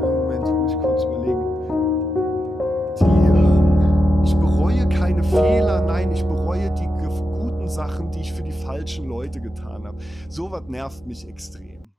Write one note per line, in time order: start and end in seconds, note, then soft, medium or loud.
0.00 2.95 D#2 soft
0.00 0.43 D#4 soft
0.00 1.27 F#4 soft
0.00 0.03 C5 soft
0.00 0.66 C5 soft
0.00 0.37 D#5 soft
0.00 0.37 G#5 soft
0.00 0.37 C6 soft
0.00 0.41 D#6 soft
0.43 1.07 D#4 soft
0.84 1.51 C5 soft
1.27 1.96 F#4 soft
1.70 2.41 D#4 soft
2.16 2.84 F#4 soft
2.60 3.00 C5 soft
3.01 7.85 D#1 soft
3.01 7.84 A#1 soft
5.32 10.16 F#4 soft
5.32 10.18 A#4 soft
5.32 10.20 D#5 soft